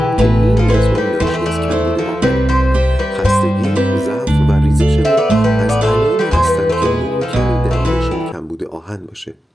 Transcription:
Already playing: upright bass B1, bouzouki E3 G4
0.18 upright bass A1, bouzouki E3 B4, steel-string acoustic guitar A3
0.57 bouzouki F3 A4
0.68 steel-string acoustic guitar E4 A4 C5, bouzouki B4
0.74 bouzouki E3
0.95 bouzouki G3 B4
1.20 upright bass E2, steel-string acoustic guitar E3, bouzouki A3 C5
1.27 bouzouki G3 B4
1.34 bouzouki A3 C5
1.46 bouzouki A3 D5
1.71 steel-string acoustic guitar E4 A4 C5
1.98 bouzouki F3 A4
2.22 upright bass C2, bouzouki G3 B4, steel-string acoustic guitar C4
2.49 bouzouki G3 C5
2.74 steel-string acoustic guitar G4 C5 E5
2.99 bouzouki G3 B4
3.24 upright bass G2, bouzouki G3 C5, steel-string acoustic guitar G3
3.63 bouzouki F3 A4
3.75 bouzouki G3 B4, steel-string acoustic guitar C4 G4 E5
4.27 upright bass D2, steel-string acoustic guitar D4
4.80 steel-string acoustic guitar A4 D5 F5
5.05 bouzouki C4 E5
5.17 bouzouki B3 D5
5.29 upright bass A1, steel-string acoustic guitar A3, bouzouki A3 C5
5.44 bouzouki G3 B4
5.69 bouzouki B3 D5
5.81 bouzouki A3 C5, steel-string acoustic guitar A4 D5 F5
6.19 bouzouki G3 B4
6.31 upright bass E2, steel-string acoustic guitar E3, bouzouki G#3 C5
6.44 bouzouki G3 B4
6.69 bouzouki A3 C5
6.82 bouzouki G#3 B4, steel-string acoustic guitar E4 G#4 B4
7.21 bouzouki F3 A4
7.33 upright bass B1, steel-string acoustic guitar B2, bouzouki G#3 B4
7.71 bouzouki A3 C5
7.85 bouzouki E3 A4, steel-string acoustic guitar E4 B4
8.11 bouzouki G3

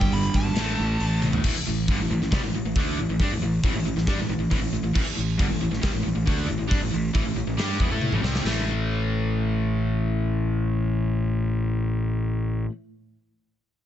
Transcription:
Already playing: overdriven electric guitar G2 D3 G3, lead electric guitar G5
0.01 kick
0.12 fingered electric bass G1, lead electric guitar B5, open hi-hat
0.33 fingered electric bass G#1, lead electric guitar A5, kick
0.55 fingered electric bass A1, overdriven electric guitar A2 E3, snare, open hi-hat
0.59 overdriven electric guitar A3
0.79 fingered electric bass A1
1.00 fingered electric bass A1, open hi-hat
1.22 high tom
1.33 floor tom
1.44 fingered electric bass A1, overdriven electric guitar A2 E3, kick, crash
1.54 muted fingered electric bass stroke, muted overdriven electric guitar stroke
1.67 fingered electric bass A1, overdriven electric guitar A2 E3
1.88 fingered electric bass G1, overdriven electric guitar G2 D3, kick, open hi-hat
1.99 fingered electric bass A1, overdriven electric guitar A2 E3
2.10 fingered electric bass A1, overdriven electric guitar A2 E3
2.22 fingered electric bass A1, overdriven electric guitar A2 E3, snare
2.31 fingered electric bass C2, overdriven electric guitar C3 G3, kick, snare, open hi-hat
2.43 fingered electric bass A1, overdriven electric guitar A2 E3
2.54 fingered electric bass A1, overdriven electric guitar A2 E3
2.64 fingered electric bass A1, overdriven electric guitar A2 E3
2.75 fingered electric bass D2, overdriven electric guitar D3 A3 D4, kick, open hi-hat
2.98 fingered electric bass A1, overdriven electric guitar A2 E3
3.09 fingered electric bass A1, overdriven electric guitar A2 E3
3.20 fingered electric bass G2, overdriven electric guitar G3 D4, kick, open hi-hat
3.31 fingered electric bass A1, overdriven electric guitar A2 E3
3.41 fingered electric bass A1, overdriven electric guitar A2 E3
3.63 fingered electric bass A1, overdriven electric guitar A2 E3, kick, open hi-hat
3.74 fingered electric bass A1, overdriven electric guitar A2 E3
3.84 fingered electric bass A1, overdriven electric guitar A2 E3
3.96 fingered electric bass A1, overdriven electric guitar A2 E3, snare
4.07 fingered electric bass G2, overdriven electric guitar G3 D4, kick, snare, open hi-hat
4.18 fingered electric bass A1, overdriven electric guitar A2 E3
4.29 fingered electric bass A1, overdriven electric guitar A2 E3
4.38 fingered electric bass A1, overdriven electric guitar A2 E3
4.50 fingered electric bass A1, overdriven electric guitar A2 E3, kick, open hi-hat
4.60 fingered electric bass A1, overdriven electric guitar A2 E3
4.72 fingered electric bass A1, overdriven electric guitar A2 E3
4.82 fingered electric bass A1, overdriven electric guitar A2 E3
4.94 fingered electric bass A1, overdriven electric guitar A2 E3, kick, crash
5.05 muted overdriven electric guitar stroke, muted fingered electric bass stroke
5.15 fingered electric bass A1, overdriven electric guitar A2 E3
5.38 fingered electric bass G1, overdriven electric guitar G2 D3, kick, open hi-hat
5.49 fingered electric bass A1, overdriven electric guitar A2 E3
5.61 fingered electric bass A1, overdriven electric guitar A2 E3
5.72 fingered electric bass A1, overdriven electric guitar A2 E3, snare
5.82 fingered electric bass C2, overdriven electric guitar C3 G3, kick, snare, open hi-hat
5.93 fingered electric bass A1, overdriven electric guitar A2 E3
6.03 fingered electric bass A1, overdriven electric guitar A2 E3
6.16 fingered electric bass A1, overdriven electric guitar A2 E3
6.26 fingered electric bass D2, overdriven electric guitar D3 A3 D4, kick, open hi-hat
6.47 fingered electric bass A1, overdriven electric guitar A2 E3
6.58 fingered electric bass A1, overdriven electric guitar A2 E3
6.68 fingered electric bass G2, overdriven electric guitar G3 D4, kick, open hi-hat
6.79 fingered electric bass A1, overdriven electric guitar A2 E3
6.91 fingered electric bass A1, overdriven electric guitar A2 E3
7.14 fingered electric bass A1, overdriven electric guitar A2 E3, kick, open hi-hat
7.25 fingered electric bass A1, overdriven electric guitar A2 E3
7.36 fingered electric bass A1, overdriven electric guitar A2 E3
7.47 fingered electric bass A1, overdriven electric guitar A2 E3
7.57 fingered electric bass G2, overdriven electric guitar G3 D4 G4, snare, open hi-hat
7.79 fingered electric bass E2, overdriven electric guitar E3 B3, kick
7.91 fingered electric bass A2, overdriven electric guitar A3 E4 A4
8.02 high tom
8.12 fingered electric bass A1, overdriven electric guitar A2 E3, mid tom
8.22 fingered electric bass C2, overdriven electric guitar C3 G3 C4, snare
8.35 snare
8.44 fingered electric bass A1, overdriven electric guitar A2 E3 A3, snare, splash

